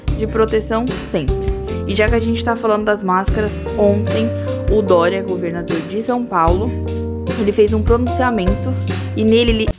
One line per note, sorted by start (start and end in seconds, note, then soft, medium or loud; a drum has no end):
0.08 1.24 C2 medium
0.08 0.61 D#3 soft
0.08 0.61 C4 soft
0.08 0.62 D4 soft
0.08 kick medium
0.08 closed hi-hat medium
0.48 closed hi-hat medium
0.87 1.26 A3 soft
0.87 1.29 A4 medium
0.87 snare loud
0.87 closed hi-hat medium
1.28 1.65 C2 medium
1.28 1.38 G3 medium
1.28 1.37 G4 medium
1.28 kick medium
1.28 closed hi-hat medium
1.48 kick medium
1.67 2.05 F1 medium
1.67 2.21 F3 soft
1.67 2.06 A3 medium
1.67 2.21 C4 medium
1.67 2.09 A4 medium
1.67 closed hi-hat medium
2.07 2.46 F1 medium
2.07 2.45 A#3 medium
2.07 2.49 A#4 medium
2.07 kick medium
2.07 closed hi-hat medium
2.28 closed hi-hat soft
2.47 3.04 C4 medium
2.47 3.03 C5 medium
3.28 3.84 D#2 medium
3.28 3.81 F3 soft
3.28 3.82 G3 soft
3.28 3.82 D4 soft
3.28 kick medium
3.28 crash medium
3.66 4.05 A#3 medium
3.66 4.08 A#4 medium
3.66 closed hi-hat medium
3.88 6.44 G2 medium
3.88 closed hi-hat soft
4.07 4.45 D4 medium
4.07 4.48 D5 medium
4.07 snare medium
4.07 closed hi-hat medium
4.46 4.85 C4 medium
4.46 4.88 C5 medium
4.46 closed hi-hat medium
4.68 kick medium
4.87 6.04 A#3 soft
4.87 6.03 A#4 medium
4.87 closed hi-hat medium
5.27 5.63 F3 soft
5.27 5.63 G3 soft
5.27 5.64 D4 soft
5.27 closed hi-hat medium
5.68 snare loud
5.68 closed hi-hat medium
6.08 closed hi-hat medium
6.47 7.64 F2 medium
6.47 9.63 G3 soft
6.47 6.87 A#3 soft
6.47 9.64 D#4 medium
6.47 kick medium
6.47 closed hi-hat medium
6.86 6.97 A#3 medium
6.86 6.95 A#4 medium
6.86 closed hi-hat medium
7.27 8.04 C4 medium
7.27 8.03 C5 medium
7.27 snare loud
7.27 closed hi-hat medium
7.67 8.24 F2 medium
7.67 closed hi-hat medium
7.87 kick medium
8.06 8.45 F4 medium
8.06 8.48 F5 medium
8.06 closed hi-hat medium
8.46 9.64 G2 medium
8.46 9.64 C4 medium
8.46 9.71 C5 medium
8.46 kick medium
8.46 closed hi-hat medium
8.87 snare loud
8.87 closed hi-hat medium
9.28 closed hi-hat medium
9.48 kick medium
9.67 9.71 F#3 soft
9.67 9.71 D#5 medium
9.67 kick medium